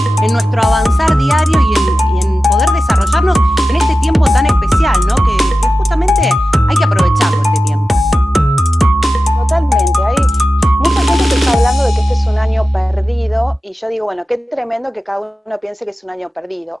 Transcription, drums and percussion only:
0.06 cross-stick medium
0.17 closed hi-hat medium
0.29 closed hi-hat medium
0.40 closed hi-hat medium
0.63 kick medium
0.63 open hi-hat medium
0.85 kick loud
0.85 closed hi-hat medium
1.08 kick loud
1.08 closed hi-hat medium
1.31 closed hi-hat medium
1.38 closed hi-hat medium
1.46 closed hi-hat medium
1.53 kick medium
1.53 closed hi-hat medium
1.75 finger snap medium
1.75 snare loud
1.75 closed hi-hat medium
1.88 cross-stick medium
1.99 closed hi-hat medium
2.22 closed hi-hat medium
2.44 closed hi-hat medium
2.52 closed hi-hat medium
2.60 closed hi-hat medium
2.67 closed hi-hat medium
2.90 kick loud
2.90 closed hi-hat medium
2.96 closed hi-hat medium
3.01 closed hi-hat medium
3.07 closed hi-hat soft
3.12 closed hi-hat medium
3.35 kick loud
3.35 closed hi-hat medium
3.57 finger snap loud
3.57 cross-stick medium
3.57 snare loud
3.57 closed hi-hat medium
3.69 cross-stick medium
3.81 snare medium
3.81 closed hi-hat medium
4.03 closed hi-hat medium
4.15 kick loud
4.26 kick loud
4.26 closed hi-hat soft
4.26 open hi-hat medium
4.38 closed hi-hat medium
4.49 kick loud
4.49 closed hi-hat medium
4.72 kick medium
4.72 closed hi-hat medium
4.94 closed hi-hat medium
5.02 closed hi-hat medium
5.10 closed hi-hat medium
5.17 kick loud
5.17 closed hi-hat medium
5.39 finger snap loud
5.39 snare loud
5.39 closed hi-hat medium
5.51 cross-stick medium
5.63 closed hi-hat medium
5.85 closed hi-hat medium
6.08 closed hi-hat medium
6.16 closed hi-hat medium
6.23 closed hi-hat medium
6.31 closed hi-hat medium
6.53 kick loud
6.53 closed hi-hat medium
6.76 closed hi-hat medium
6.99 kick loud
6.99 closed hi-hat medium
7.21 finger snap loud
7.21 snare loud
7.21 closed hi-hat medium
7.33 cross-stick medium
7.44 closed hi-hat medium
7.56 closed hi-hat medium
7.67 closed hi-hat medium
7.90 kick medium
7.90 open hi-hat medium
8.13 kick loud
8.13 closed hi-hat medium
8.35 kick loud
8.35 closed hi-hat medium
8.58 closed hi-hat medium
8.66 closed hi-hat medium
8.73 closed hi-hat medium
8.81 kick loud
8.81 closed hi-hat medium
9.03 finger snap loud
9.03 snare loud
9.03 closed hi-hat medium
9.15 cross-stick medium
9.26 closed hi-hat medium
9.49 closed hi-hat medium
9.72 closed hi-hat medium
9.79 closed hi-hat medium
9.87 closed hi-hat medium
9.95 closed hi-hat medium
10.17 kick loud
10.17 closed hi-hat medium
10.23 closed hi-hat medium
10.29 closed hi-hat medium
10.34 closed hi-hat soft
10.40 closed hi-hat medium
10.62 kick loud
10.62 closed hi-hat medium
10.85 snare medium
10.85 closed hi-hat medium
10.91 snare medium
10.97 snare medium
11.02 snare medium
11.08 snare medium
11.08 closed hi-hat medium
11.14 snare medium
11.20 snare medium
11.25 snare medium
11.31 snare medium
11.31 closed hi-hat medium
11.37 snare medium
11.42 snare medium
11.48 snare medium
11.54 kick loud
11.54 crash medium

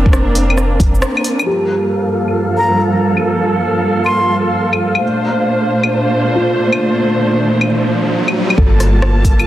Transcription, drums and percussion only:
0.06 kick loud
0.13 cross-stick loud
0.13 shaker medium
0.35 open hi-hat medium
0.50 claves medium
0.58 cross-stick medium
0.58 shaker medium
0.80 kick loud
0.80 open hi-hat medium
0.80 shaker soft
0.95 shaker medium
1.02 cross-stick loud
1.02 shaker medium
1.17 claves medium
1.24 open hi-hat medium
1.39 claves medium
1.39 shaker soft
2.28 claves medium
3.17 claves medium
4.06 claves medium
4.73 claves medium
4.95 claves medium
5.84 claves medium
6.72 claves medium
7.61 claves medium
8.28 claves medium
8.50 claves medium
8.58 kick loud
8.80 cross-stick medium
8.80 open hi-hat medium
8.80 shaker medium
9.02 cross-stick loud
9.24 kick medium
9.24 open hi-hat medium
9.24 shaker medium
9.40 claves medium
9.40 shaker soft

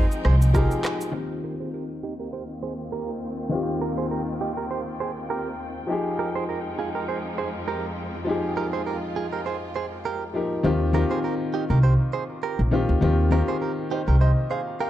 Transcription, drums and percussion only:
0.11 shaker medium
0.25 cross-stick medium
0.42 shaker medium
0.55 kick medium
0.55 cross-stick medium
0.55 shaker medium
0.71 shaker soft
0.84 cross-stick medium
0.84 clap medium
0.84 shaker soft
1.01 shaker medium

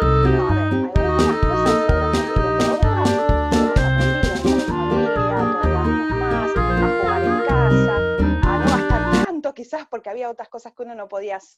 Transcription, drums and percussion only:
0.96 kick loud
1.19 snare medium
1.43 kick medium
1.66 snare medium
1.89 kick medium
2.13 snare medium
2.36 kick medium
2.60 snare medium
2.71 snare soft
2.83 kick loud
3.05 snare medium
3.29 kick medium
3.52 snare medium
3.76 kick medium
3.76 snare soft
4.00 snare soft
4.23 kick medium
4.23 snare medium
4.35 snare medium
4.46 snare medium
4.58 snare medium
8.43 kick medium
8.67 snare medium
8.90 kick medium
9.13 snare medium

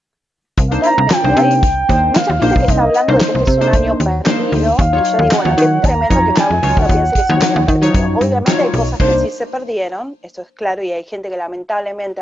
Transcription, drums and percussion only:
0.58 kick loud
0.58 closed hi-hat medium
0.72 closed hi-hat medium
0.83 closed hi-hat medium
1.10 snare loud
1.10 clap loud
1.10 closed hi-hat loud
1.37 closed hi-hat medium
1.51 closed hi-hat medium
1.63 kick loud
1.63 closed hi-hat loud
1.89 kick medium
1.89 closed hi-hat medium
2.15 snare loud
2.15 clap medium
2.15 closed hi-hat loud
2.42 open hi-hat medium
2.56 kick loud
2.68 kick loud
2.68 closed hi-hat medium
2.94 closed hi-hat medium
3.21 snare loud
3.21 clap loud
3.21 closed hi-hat medium
3.47 kick medium
3.47 closed hi-hat medium
3.61 closed hi-hat medium
3.73 kick loud
3.73 closed hi-hat medium
4.00 closed hi-hat medium
4.26 snare loud
4.26 clap medium
4.26 closed hi-hat medium
4.52 open hi-hat medium
4.79 kick loud
4.79 closed hi-hat medium
5.05 closed hi-hat medium
5.31 snare loud
5.31 clap medium
5.31 closed hi-hat loud
5.58 closed hi-hat medium
5.84 kick loud
5.84 closed hi-hat medium
6.10 kick medium
6.10 closed hi-hat medium
6.37 snare loud
6.37 clap loud
6.37 closed hi-hat loud
6.63 open hi-hat medium
6.77 kick loud
6.89 kick loud
6.89 closed hi-hat medium
7.15 kick medium
7.15 closed hi-hat medium
7.42 snare loud
7.42 clap loud
7.42 closed hi-hat loud
7.68 kick medium
7.68 closed hi-hat medium
7.82 closed hi-hat medium
7.94 kick loud
7.94 closed hi-hat medium
8.21 closed hi-hat medium
8.47 snare loud
8.47 clap loud
8.47 closed hi-hat loud
8.73 open hi-hat medium
9.00 kick loud
9.00 crash medium

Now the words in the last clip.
Totalmente. Hay mucha gente que está hablando de que este es un año perdido y yo digo, bueno, qué tremendo que cada uno piense que es un año perdido. Obviamente hay cosas que sí se perdieron, esto es claro, y hay gente que lamentablemente